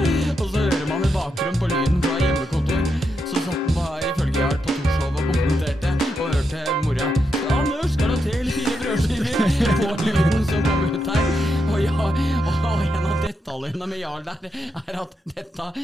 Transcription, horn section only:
X:1
M:4/4
L:1/16
Q:1/4=90
K:Ebmix
V:1 name="Horn section"
z8 [GBd] z [FGc] z2 [GBd]2 z | z8 [GBd] z [FGc] z2 [GBd]2 z | z8 [FGc] z [FGc] z2 [FGc]2 z | z8 [FGc] z [FGc] z2 [GBd]2 z |
[G,Fc] z2 [G,Fc]12- [G,Fc] |]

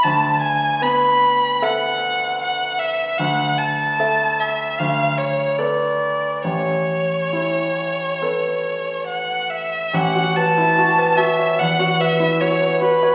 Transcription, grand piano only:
X:1
M:4/4
L:1/16
Q:1/4=74
K:A
V:1 name="Grand piano"
D,,4 B,4 [Ae]8 | D,,4 [Ae]4 D,,4 [AB]4 | A,,,4 E4 [AB]8 | A,,, F B E F B F c E,, F B E F B F c |]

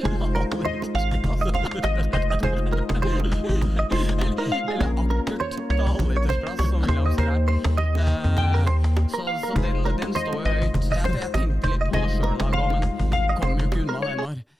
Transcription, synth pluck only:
X:1
M:4/4
L:1/8
Q:"Swing 16ths" 1/4=101
K:Fm
V:1 name="Synth pluck"
c z e f2 f e e | c4 z3 f- | f z d d2 c3 | c2 e2 g3 f- |
f z e e2 c3 | e2 f2 f3 d |]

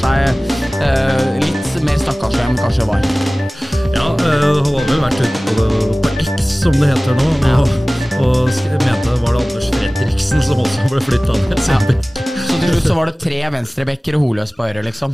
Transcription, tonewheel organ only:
X:1
M:4/4
L:1/16
Q:"Swing 16ths" 1/4=130
K:Gm
V:1 name="Tonewheel organ"
G,4 B, D D z2 C4 D z2 | G,4 B, D D z2 C4 D z2 | G,4 B, D D z2 C4 D z2 | G,4 B, D D z2 C4 D z2 |
G,4 B, D D z2 C4 D z2 | G,4 B, D D z2 C4 D z2 | G,4 B, D D z2 C4 D z2 |]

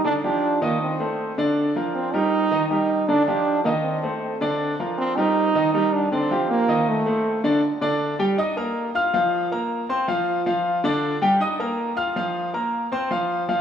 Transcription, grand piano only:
X:1
M:4/4
L:1/8
Q:1/4=158
K:Eblyd
V:1 name="Grand piano"
[D,Dd] [F,FG]2 [E,Ee]2 [A,Ac]2 [D,Dd]- | [D,Dd] [F,FB]2 [G,GB]2 [E,Ee] [G,GB]2 | [D,Dd] [F,FG]2 [E,Ee]2 [A,Ac]2 [D,Dd]- | [D,Dd] [F,FB]2 [G,GB]2 [E,Ee] [G,GB]2 |
[D,Dd] [F,FG]2 [E,Ee]2 [A,Ac]2 [D,Dd] | z [D,Dd]2 [G,Gg] [Eee'] [B,Bb]2 [Fff'] | [F,Ff]2 [B,Bb]2 [Ccc'] [F,Ff]2 [F,Ff]- | [F,Ff] [D,Dd]2 [G,Gg] [Eee'] [B,Bb]2 [Fff'] |
[F,Ff]2 [B,Bb]2 [Ccc'] [F,Ff]2 [F,Ff] |]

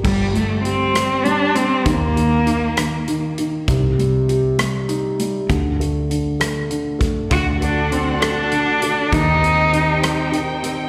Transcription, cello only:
X:1
M:6/8
L:1/8
Q:3/8=66
K:Gm
V:1 name="Cello"
G, A, C2 D C | B,4- B, z | z6 | z6 |
^F D C D3 | E4 z2 |]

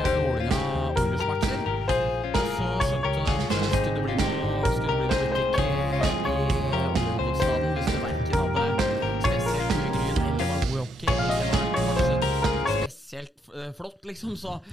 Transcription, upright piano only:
X:1
M:4/4
L:1/16
Q:1/4=130
K:Bbdor
V:1 name="Upright piano"
c8 B2 B6 | c4 B4 d2 d4 z2 | c8 B2 B2 c2 c2 | d4 e2 d8 z2 |
c6 z2 B2 B2 c4 | d2 B8 z6 | d f e4 d2 c4 B2 d2 |]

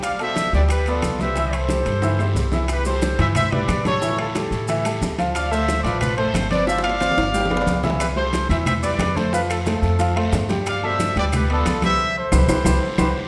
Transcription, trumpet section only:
X:1
M:4/4
L:1/8
Q:1/4=181
K:C
V:1 name="Trumpet section"
[df] [ce]2 [Bd] [GB] [FA]2 [ce]- | [ce] [Ac]6 z | [GB] [Ac]2 [ce] [ce] [Bd]2 [A_d]- | [A_d] [FA] [EA]4 z2 |
[df] [ce]2 [Bd] [FB] [Ac]2 [Bd] | [ce] [df]6 z | [GB] [Ac]2 [ce] [ce] [Bd]2 [Ac] | [FB] [FA] [FA]4 z2 |
[df] [ce]2 [Bd] [GB] [FA]2 [ce]- | [ce] [Ac]4- [Ac] [Gc]2 |]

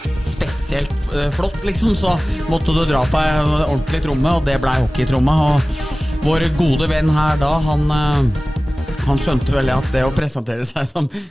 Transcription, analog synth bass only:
X:1
M:4/4
L:1/16
Q:1/4=141
K:Eb
V:1 name="Analog synth bass" clef=bass
z E,,, E,, E,,, z E,,, E,,, E,,, z E,,, E,,, E,,, z E,,, E,,, E,,, | z E,,, E,, E,,, z E,,, E,,, E,,, z E,,, E,,, E,,, z E,,, E,,, E,,, | z E,,, E,, E,,, z E,,, E,,, E,,, z E,,, E,,, E,,, z E,,, E,,, E,,, | z E,,, E,, E,,, z E,,, E,,, E,,, z E,,, E,,, E,,, z E,,, E,,, E,,, |
z E,,, E,, E,,, z E,,, E,,, E,,, z E,,, E,,, E,,, z E,,, E,,, E,,, | z E,,, E,, E,,, z E,,, E,,, E,,, z E,,, E,,, E,,, z E,,, E,,, E,,, |]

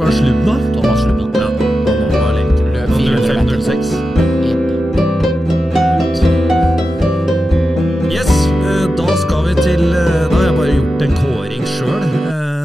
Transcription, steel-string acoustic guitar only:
X:1
M:4/4
L:1/8
Q:"Swing 16ths" 1/4=117
K:G
V:1 name="Steel-string acoustic guitar"
[D,A,B,F]3 [D,A,B,F]2 [D,A,B,F] [D,A,B,F] [D,A,B,F] | [D,A,B,F]3 [D,A,B,F]2 [D,A,B,F] [D,A,B,F] [D,A,B,F] | [E,G,CG]3 [E,G,CG]2 [E,G,CG] [E,G,CG] [E,G,CG] | [E,G,CG]3 [E,CG]2 [E,G,CG] [E,G,CG] [E,G,CG] |
[D,G,B,F]3 [D,G,B,F]2 [D,G,B,F] [D,G,B,F] [D,G,B,F] | [D,G,B,F]3 [D,G,B,F]2 [D,G,B,F] [D,G,B,F] [D,G,B,F] |]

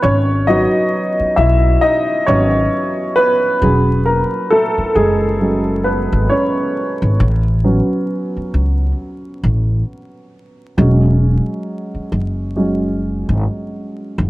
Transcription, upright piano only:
X:1
M:4/4
L:1/16
Q:"Swing 16ths" 1/4=67
K:E
V:1 name="Upright piano"
[Cc]2 [Dd]4 [Ee]2 [Dd]2 [Cc]4 [B,B]2- | [B,B]2 [^A,^A]2 [=A,=A]2 [G,G]4 [B,B]2 [Cc]3 z | z16 | z16 |]
V:2 name="Upright piano"
z2 [F,B,F]6 z2 [F,B,D]2 z4 | [F,CG]6 z2 [F,G,C]2 z6 | z2 [F,B,C]2 z12 | [F,G,C]6 z2 [F,G,C]2 z6 |]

